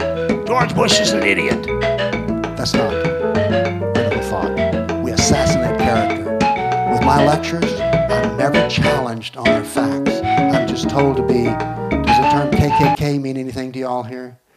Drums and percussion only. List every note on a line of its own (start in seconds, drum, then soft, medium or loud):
0.00 high bongo medium
0.00 high conga soft
0.15 high conga soft
0.29 high bongo medium
0.29 high conga loud
0.29 claves medium
0.45 high conga soft
0.60 high bongo medium
0.60 high conga soft
0.60 low conga medium
0.60 claves medium
0.75 high conga soft
0.75 low conga medium
0.91 high bongo medium
0.91 low bongo medium
0.91 high conga medium
1.06 high conga medium
1.21 high bongo medium
1.21 high conga soft
1.21 claves medium
1.37 high bongo soft
1.37 high conga soft
1.51 high bongo medium
1.51 high conga medium
1.67 high bongo soft
1.67 high conga soft
1.67 claves medium
1.83 high bongo medium
1.83 high conga soft
1.98 high bongo soft
1.98 high conga soft
2.13 high bongo medium
2.13 low bongo medium
2.13 high conga medium
2.13 claves medium
2.28 high conga medium
2.44 high bongo medium
2.44 high conga soft
2.59 high conga soft
2.74 high bongo medium
2.74 high conga loud
2.74 claves medium
2.89 high conga soft
3.04 high bongo medium
3.04 high conga soft
3.04 low conga medium
3.04 claves medium
3.19 high conga soft
3.35 high bongo medium
3.35 low bongo medium
3.35 high conga medium
3.50 high conga medium
3.65 high bongo medium
3.65 high conga soft
3.65 claves medium
3.80 high bongo soft
3.80 high conga soft
3.95 high bongo medium
3.95 high conga medium
4.11 high bongo loud
4.11 high conga soft
4.11 claves medium
4.26 high conga soft
4.42 low bongo medium
4.42 high conga soft
4.57 high conga medium
4.57 claves medium
4.72 low bongo loud
4.72 high conga medium
4.88 high bongo medium
4.88 high conga soft
5.03 high conga soft
5.18 high bongo medium
5.18 high conga medium
5.18 claves medium
5.34 high conga soft
5.49 high bongo medium
5.49 high conga soft
5.49 low conga medium
5.49 claves medium
5.64 high conga soft
5.64 low conga medium
5.79 high bongo medium
5.79 low bongo medium
5.79 high conga medium
5.95 high conga medium
6.10 high bongo medium
6.10 high conga soft
6.10 claves medium
6.25 high bongo soft
6.25 high conga soft
6.41 high bongo medium
6.41 high conga loud
6.56 high bongo soft
6.56 high conga soft
6.56 claves medium
6.71 high bongo medium
6.71 high conga soft
6.86 high bongo soft
6.86 high conga soft
7.01 high bongo medium
7.01 low bongo medium
7.01 high conga medium
7.01 claves medium
7.17 high conga medium
7.32 high bongo medium
7.32 high conga soft
7.47 high conga soft
7.62 high bongo medium
7.62 high conga loud
7.62 claves medium
7.78 high conga soft
7.93 high bongo medium
7.93 high conga soft
7.93 low conga medium
7.93 claves medium
8.08 high conga soft
8.23 high bongo medium
8.23 low bongo medium
8.23 high conga medium
8.54 low bongo loud
8.54 high conga loud
8.54 claves medium
8.84 low bongo loud
8.84 high conga medium
8.84 claves loud
9.46 low bongo loud
9.46 high conga medium
9.46 claves loud
9.76 high bongo medium
9.76 high conga soft
9.92 high bongo soft
9.92 high conga soft
10.06 high bongo medium
10.06 high conga medium
10.06 claves medium
10.22 high conga soft
10.37 high bongo medium
10.37 high conga soft
10.37 low conga medium
10.37 claves medium
10.53 high bongo soft
10.53 high conga soft
10.53 low conga medium
10.68 high bongo soft
10.68 low bongo medium
10.68 high conga medium
10.83 high bongo soft
10.83 high conga medium
10.99 high bongo medium
10.99 high conga soft
10.99 claves medium
11.14 high bongo soft
11.14 high conga soft
11.29 high bongo medium
11.29 high conga medium
11.45 high conga soft
11.45 claves medium
11.60 high bongo medium
11.60 high conga soft
11.76 high bongo soft
11.76 high conga soft
11.91 high bongo soft
11.91 low bongo medium
11.91 high conga medium
11.91 claves medium
12.07 high bongo soft
12.07 high conga medium
12.22 high bongo medium
12.22 high conga soft
12.38 high bongo soft
12.38 high conga soft
12.52 high bongo medium
12.52 high conga loud
12.52 claves medium
12.68 high conga soft
12.83 high bongo medium
12.83 high conga soft
12.83 low conga medium
12.83 claves medium